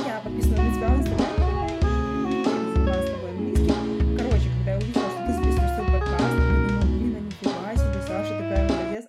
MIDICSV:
0, 0, Header, 1, 5, 480
1, 0, Start_track
1, 0, Tempo, 625000
1, 1395, Time_signature, 4, 2, 24, 8
1, 6874, End_track
2, 0, Start_track
2, 0, Title_t, "Tenor saxophone"
2, 0, Program_c, 0, 66
2, 448, Note_on_c, 0, 66, 98
2, 766, Note_on_c, 0, 64, 78
2, 777, Note_off_c, 0, 66, 0
2, 924, Note_on_c, 0, 63, 93
2, 935, Note_off_c, 0, 64, 0
2, 1085, Note_on_c, 0, 66, 88
2, 1097, Note_off_c, 0, 63, 0
2, 1244, Note_on_c, 0, 64, 98
2, 1256, Note_off_c, 0, 66, 0
2, 1400, Note_off_c, 0, 64, 0
2, 1406, Note_on_c, 0, 68, 84
2, 1724, Note_on_c, 0, 66, 90
2, 1735, Note_off_c, 0, 68, 0
2, 1887, Note_on_c, 0, 69, 101
2, 1898, Note_off_c, 0, 66, 0
2, 2195, Note_off_c, 0, 69, 0
2, 2200, Note_on_c, 0, 73, 107
2, 2647, Note_off_c, 0, 73, 0
2, 3805, Note_on_c, 0, 66, 82
2, 3968, Note_on_c, 0, 65, 77
2, 3980, Note_off_c, 0, 66, 0
2, 4132, Note_on_c, 0, 66, 87
2, 4144, Note_off_c, 0, 65, 0
2, 4293, Note_on_c, 0, 65, 89
2, 4305, Note_off_c, 0, 66, 0
2, 4453, Note_on_c, 0, 66, 94
2, 4465, Note_off_c, 0, 65, 0
2, 4604, Note_off_c, 0, 66, 0
2, 4612, Note_on_c, 0, 68, 88
2, 4770, Note_on_c, 0, 70, 108
2, 4781, Note_off_c, 0, 68, 0
2, 5242, Note_off_c, 0, 70, 0
2, 5969, Note_on_c, 0, 61, 86
2, 6209, Note_on_c, 0, 63, 95
2, 6220, Note_off_c, 0, 61, 0
2, 6450, Note_on_c, 0, 64, 94
2, 6461, Note_off_c, 0, 63, 0
2, 6874, Note_off_c, 0, 64, 0
2, 6874, End_track
3, 0, Start_track
3, 0, Title_t, "Vibraphone"
3, 0, Program_c, 1, 11
3, 178, Note_on_c, 1, 56, 80
3, 188, Note_on_c, 1, 59, 69
3, 197, Note_on_c, 1, 63, 68
3, 205, Note_on_c, 1, 66, 87
3, 866, Note_off_c, 1, 56, 0
3, 871, Note_off_c, 1, 59, 0
3, 876, Note_off_c, 1, 63, 0
3, 880, Note_off_c, 1, 66, 0
3, 1621, Note_on_c, 1, 57, 68
3, 1627, Note_on_c, 1, 61, 69
3, 1636, Note_on_c, 1, 64, 61
3, 1647, Note_on_c, 1, 66, 73
3, 2308, Note_off_c, 1, 57, 0
3, 2311, Note_off_c, 1, 61, 0
3, 2315, Note_off_c, 1, 64, 0
3, 2321, Note_off_c, 1, 66, 0
3, 2580, Note_on_c, 1, 57, 76
3, 2589, Note_on_c, 1, 61, 64
3, 2597, Note_on_c, 1, 64, 67
3, 2606, Note_on_c, 1, 68, 82
3, 3267, Note_off_c, 1, 57, 0
3, 3272, Note_off_c, 1, 61, 0
3, 3276, Note_off_c, 1, 64, 0
3, 3280, Note_off_c, 1, 68, 0
3, 4017, Note_on_c, 1, 58, 66
3, 4025, Note_on_c, 1, 61, 65
3, 4033, Note_on_c, 1, 63, 62
3, 4042, Note_on_c, 1, 66, 84
3, 4206, Note_off_c, 1, 58, 0
3, 4210, Note_off_c, 1, 61, 0
3, 4214, Note_off_c, 1, 63, 0
3, 4218, Note_off_c, 1, 66, 0
3, 4741, Note_on_c, 1, 58, 64
3, 4747, Note_on_c, 1, 61, 61
3, 4758, Note_on_c, 1, 63, 58
3, 4765, Note_on_c, 1, 66, 74
3, 5099, Note_off_c, 1, 58, 0
3, 5102, Note_off_c, 1, 61, 0
3, 5108, Note_off_c, 1, 63, 0
3, 5111, Note_off_c, 1, 66, 0
3, 5222, Note_on_c, 1, 56, 72
3, 5230, Note_on_c, 1, 59, 63
3, 5239, Note_on_c, 1, 63, 63
3, 5247, Note_on_c, 1, 66, 72
3, 5408, Note_off_c, 1, 56, 0
3, 5412, Note_off_c, 1, 59, 0
3, 5417, Note_off_c, 1, 63, 0
3, 5421, Note_off_c, 1, 66, 0
3, 6874, End_track
4, 0, Start_track
4, 0, Title_t, "Upright bass"
4, 0, Program_c, 2, 32
4, 197, Note_on_c, 2, 32, 83
4, 785, Note_off_c, 2, 32, 0
4, 815, Note_on_c, 2, 30, 96
4, 897, Note_off_c, 2, 30, 0
4, 1156, Note_on_c, 2, 30, 93
4, 1269, Note_off_c, 2, 30, 0
4, 1396, Note_on_c, 2, 38, 99
4, 1786, Note_off_c, 2, 38, 0
4, 2120, Note_on_c, 2, 42, 82
4, 2706, Note_off_c, 2, 42, 0
4, 2730, Note_on_c, 2, 40, 103
4, 2814, Note_off_c, 2, 40, 0
4, 3074, Note_on_c, 2, 40, 111
4, 3188, Note_off_c, 2, 40, 0
4, 3316, Note_on_c, 2, 35, 113
4, 3706, Note_off_c, 2, 35, 0
4, 4036, Note_on_c, 2, 39, 86
4, 4624, Note_off_c, 2, 39, 0
4, 4654, Note_on_c, 2, 37, 91
4, 4736, Note_off_c, 2, 37, 0
4, 4755, Note_on_c, 2, 47, 95
4, 4950, Note_off_c, 2, 47, 0
4, 4993, Note_on_c, 2, 35, 99
4, 5189, Note_off_c, 2, 35, 0
4, 5236, Note_on_c, 2, 40, 88
4, 5626, Note_off_c, 2, 40, 0
4, 5961, Note_on_c, 2, 44, 76
4, 6648, Note_off_c, 2, 44, 0
4, 6874, End_track
5, 0, Start_track
5, 0, Title_t, "Drums"
5, 331, Note_on_c, 9, 36, 96
5, 331, Note_on_c, 9, 51, 50
5, 408, Note_off_c, 9, 36, 0
5, 408, Note_off_c, 9, 51, 0
5, 432, Note_on_c, 9, 51, 56
5, 440, Note_on_c, 9, 36, 84
5, 509, Note_off_c, 9, 51, 0
5, 517, Note_off_c, 9, 36, 0
5, 675, Note_on_c, 9, 36, 99
5, 752, Note_off_c, 9, 36, 0
5, 811, Note_on_c, 9, 51, 64
5, 888, Note_off_c, 9, 51, 0
5, 908, Note_on_c, 9, 44, 57
5, 908, Note_on_c, 9, 51, 83
5, 914, Note_on_c, 9, 38, 122
5, 985, Note_off_c, 9, 44, 0
5, 985, Note_off_c, 9, 51, 0
5, 991, Note_off_c, 9, 38, 0
5, 1057, Note_on_c, 9, 36, 105
5, 1060, Note_on_c, 9, 38, 35
5, 1134, Note_off_c, 9, 36, 0
5, 1137, Note_off_c, 9, 38, 0
5, 1292, Note_on_c, 9, 51, 69
5, 1368, Note_off_c, 9, 51, 0
5, 1392, Note_on_c, 9, 51, 68
5, 1395, Note_on_c, 9, 36, 117
5, 1469, Note_off_c, 9, 51, 0
5, 1472, Note_off_c, 9, 36, 0
5, 1775, Note_on_c, 9, 51, 58
5, 1852, Note_off_c, 9, 51, 0
5, 1874, Note_on_c, 9, 44, 50
5, 1874, Note_on_c, 9, 51, 67
5, 1890, Note_on_c, 9, 38, 119
5, 1950, Note_off_c, 9, 44, 0
5, 1950, Note_off_c, 9, 51, 0
5, 1967, Note_off_c, 9, 38, 0
5, 2118, Note_on_c, 9, 36, 108
5, 2195, Note_off_c, 9, 36, 0
5, 2253, Note_on_c, 9, 51, 52
5, 2329, Note_off_c, 9, 51, 0
5, 2353, Note_on_c, 9, 51, 56
5, 2430, Note_off_c, 9, 51, 0
5, 2729, Note_on_c, 9, 36, 87
5, 2733, Note_on_c, 9, 51, 56
5, 2806, Note_off_c, 9, 36, 0
5, 2810, Note_off_c, 9, 51, 0
5, 2830, Note_on_c, 9, 44, 59
5, 2830, Note_on_c, 9, 51, 80
5, 2836, Note_on_c, 9, 38, 107
5, 2907, Note_off_c, 9, 44, 0
5, 2907, Note_off_c, 9, 51, 0
5, 2913, Note_off_c, 9, 38, 0
5, 3072, Note_on_c, 9, 36, 105
5, 3149, Note_off_c, 9, 36, 0
5, 3214, Note_on_c, 9, 51, 70
5, 3291, Note_off_c, 9, 51, 0
5, 3311, Note_on_c, 9, 51, 69
5, 3314, Note_on_c, 9, 36, 104
5, 3388, Note_off_c, 9, 51, 0
5, 3391, Note_off_c, 9, 36, 0
5, 3692, Note_on_c, 9, 51, 60
5, 3769, Note_off_c, 9, 51, 0
5, 3791, Note_on_c, 9, 44, 48
5, 3791, Note_on_c, 9, 51, 62
5, 3808, Note_on_c, 9, 38, 112
5, 3868, Note_off_c, 9, 44, 0
5, 3868, Note_off_c, 9, 51, 0
5, 3885, Note_off_c, 9, 38, 0
5, 4171, Note_on_c, 9, 36, 78
5, 4173, Note_on_c, 9, 51, 53
5, 4248, Note_off_c, 9, 36, 0
5, 4250, Note_off_c, 9, 51, 0
5, 4273, Note_on_c, 9, 51, 57
5, 4279, Note_on_c, 9, 36, 87
5, 4350, Note_off_c, 9, 51, 0
5, 4356, Note_off_c, 9, 36, 0
5, 4514, Note_on_c, 9, 36, 99
5, 4591, Note_off_c, 9, 36, 0
5, 4653, Note_on_c, 9, 51, 57
5, 4656, Note_on_c, 9, 38, 34
5, 4730, Note_off_c, 9, 51, 0
5, 4733, Note_off_c, 9, 38, 0
5, 4750, Note_on_c, 9, 44, 64
5, 4750, Note_on_c, 9, 51, 85
5, 4756, Note_on_c, 9, 38, 113
5, 4827, Note_off_c, 9, 44, 0
5, 4827, Note_off_c, 9, 51, 0
5, 4833, Note_off_c, 9, 38, 0
5, 4898, Note_on_c, 9, 36, 100
5, 4904, Note_on_c, 9, 38, 32
5, 4975, Note_off_c, 9, 36, 0
5, 4980, Note_off_c, 9, 38, 0
5, 4992, Note_on_c, 9, 36, 100
5, 5069, Note_off_c, 9, 36, 0
5, 5134, Note_on_c, 9, 51, 63
5, 5211, Note_off_c, 9, 51, 0
5, 5233, Note_on_c, 9, 51, 64
5, 5235, Note_on_c, 9, 36, 103
5, 5309, Note_off_c, 9, 51, 0
5, 5312, Note_off_c, 9, 36, 0
5, 5613, Note_on_c, 9, 51, 55
5, 5690, Note_off_c, 9, 51, 0
5, 5711, Note_on_c, 9, 44, 47
5, 5711, Note_on_c, 9, 51, 66
5, 5728, Note_on_c, 9, 38, 112
5, 5788, Note_off_c, 9, 44, 0
5, 5788, Note_off_c, 9, 51, 0
5, 5804, Note_off_c, 9, 38, 0
5, 5958, Note_on_c, 9, 36, 102
5, 6035, Note_off_c, 9, 36, 0
5, 6092, Note_on_c, 9, 51, 45
5, 6168, Note_off_c, 9, 51, 0
5, 6194, Note_on_c, 9, 51, 55
5, 6271, Note_off_c, 9, 51, 0
5, 6570, Note_on_c, 9, 36, 70
5, 6574, Note_on_c, 9, 51, 51
5, 6647, Note_off_c, 9, 36, 0
5, 6651, Note_off_c, 9, 51, 0
5, 6670, Note_on_c, 9, 44, 54
5, 6670, Note_on_c, 9, 51, 67
5, 6677, Note_on_c, 9, 38, 105
5, 6747, Note_off_c, 9, 44, 0
5, 6747, Note_off_c, 9, 51, 0
5, 6753, Note_off_c, 9, 38, 0
5, 6874, End_track
0, 0, End_of_file